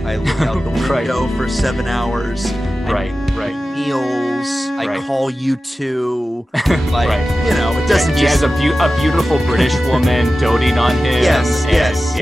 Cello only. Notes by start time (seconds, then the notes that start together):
Already playing: E3
0.31 E3
1.16 A3
1.57 G3
2.43 B3
3.05 C#4
7.10 B4
7.96 D5 E5
8.09 D5
8.37 C#5
9.22 B4
9.65 B4
10.07 A4
11.33 A4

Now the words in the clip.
I look out the Right. window for seven hours. I right right three meals. I Right. call you two. Like right you know, it doesn't he just has a, beau- a beautiful british woman doting on him Yes, and yes. yeah.